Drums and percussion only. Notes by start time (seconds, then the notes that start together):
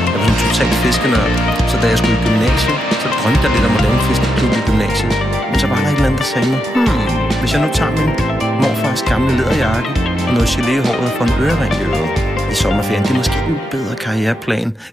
0.06 ride
0.28 kick, crash
0.50 ride
0.72 snare, ride
0.94 ride
1.15 kick, snare, ride
1.37 ride
1.59 kick, ride
1.82 ride
2.04 snare, ride
2.26 snare, ride
2.48 kick, ride
2.69 ride
2.91 snare, ride
3.13 ride
3.35 kick, ride
3.57 kick, snare, ride
3.79 kick, snare, ride
4.00 ride
4.22 snare
4.37 snare
4.52 snare
4.67 kick, closed hi-hat
4.90 closed hi-hat
5.11 snare, closed hi-hat
5.33 closed hi-hat
5.54 kick, closed hi-hat
5.77 closed hi-hat
5.98 kick, closed hi-hat
6.21 closed hi-hat
6.42 snare, closed hi-hat
6.64 closed hi-hat
6.86 kick, closed hi-hat
7.09 closed hi-hat
7.30 snare, closed hi-hat
7.53 closed hi-hat
7.75 kick, closed hi-hat
7.97 closed hi-hat
8.18 kick, snare, closed hi-hat
8.40 closed hi-hat
8.62 snare, closed hi-hat
8.84 closed hi-hat
9.06 kick, closed hi-hat
9.29 closed hi-hat
9.52 snare, closed hi-hat
9.74 closed hi-hat
9.96 kick, closed hi-hat
10.18 snare, closed hi-hat
10.40 kick, closed hi-hat
10.63 closed hi-hat
10.84 snare, closed hi-hat
11.06 closed hi-hat
11.28 kick, closed hi-hat
11.50 closed hi-hat
11.72 snare, closed hi-hat
11.95 closed hi-hat
12.16 kick, snare, closed hi-hat
12.39 closed hi-hat
12.60 kick, closed hi-hat
12.83 closed hi-hat
13.05 snare, closed hi-hat
13.26 kick, crash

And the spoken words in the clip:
Jeg var sådan en total fiskenørd. Så da jeg skulle i gymnasiet, så drømte jeg lidt om at lave en fiskeklub i gymnasiet. Men så var der et eller andet, der sagde mig, hmm, hvis jeg nu tager min morfars gamle læderjakke og noget gelé i håret får en ørering i øret i sommerferien. Det er måske en lidt bedre karriereplan,